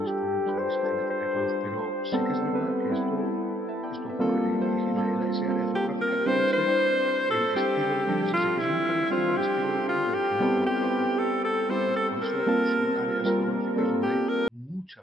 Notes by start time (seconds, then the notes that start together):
Already playing: G3 D4 F4 A4
0.07 G4
0.46 G3 D4 F4 B4
0.58 C5
0.83 G3 D4 F4 A4
1.10 C5
1.35 G3 D4 F4 G4
2.12 G3 B3 C4 A4
2.53 G3 B3 C4 B4
2.90 G3 B3 C4 E4
3.69 E5 A5
3.83 D5 G5
4.09 B4 E5
4.19 G3 A#3 C4 F4 A4
4.60 G3 A#3 C4 F4 C5
4.96 G3 A#3 C4 F4 A4
5.48 G3 A#3 C4 F4 A4
5.75 G4
6.01 A#4
6.26 G3 C4 D4 E4 B4 C5
6.53 C5
6.67 G3 C4 D4 E4 D5
7.30 A4
7.55 G3 C4 D4 E4 G4 A4
8.07 F3 G3 C4 D4 A4
8.34 F4
8.60 E4
9.10 G3 C4 D4 F4 C5
9.37 G4
9.62 G3 C4 D4 F4 A4
9.89 F4
10.14 G4
10.40 G3 B3 C4 E4 A4
10.66 G4
10.81 G3 C4 E4 B4 C5
11.18 A4
11.45 A4
11.69 G3 B3 C4 E4 G4 C5
11.96 A4
12.22 A#4
12.46 G3 A#3 C4 F4 A5
13.24 G3 A#3 C4 F4 A#4
13.76 G3 A#3 C4 F4 A4
14.03 G4
14.29 A#4